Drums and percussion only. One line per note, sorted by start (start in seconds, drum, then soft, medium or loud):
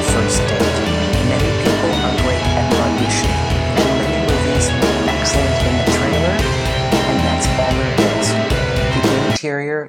0.08 kick loud
0.08 crash medium
0.34 kick medium
0.34 crash medium
0.60 snare loud
0.60 crash medium
0.86 crash medium
1.13 kick loud
1.13 crash medium
1.39 kick loud
1.39 crash medium
1.65 snare loud
1.65 crash medium
1.93 crash medium
2.18 kick loud
2.18 crash medium
2.44 kick medium
2.44 crash medium
2.71 snare loud
2.71 crash medium
2.98 crash medium
3.24 kick loud
3.24 crash medium
3.50 kick medium
3.50 crash medium
3.77 snare loud
3.77 crash medium
4.03 crash medium
4.28 kick loud
4.28 crash medium
4.55 kick medium
4.55 crash medium
4.82 snare loud
4.82 crash medium
5.08 crash medium
5.34 kick loud
5.34 crash medium
5.60 kick medium
5.60 crash medium
5.86 snare loud
5.86 crash medium
6.13 crash medium
6.39 kick loud
6.39 crash medium
6.65 kick medium
6.65 crash medium
6.92 snare loud
6.92 crash medium
7.19 crash medium
7.44 kick loud
7.44 crash medium
7.71 kick loud
7.71 crash medium
7.98 snare loud
7.98 crash medium
8.24 crash medium
8.50 kick loud
8.50 crash medium
8.76 kick medium
8.76 crash medium
9.03 snare loud
9.03 crash medium
9.30 crash medium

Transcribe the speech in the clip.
first date. Many people are great at an audition. And many movies look excellent in the trailer, and that's all there is the interior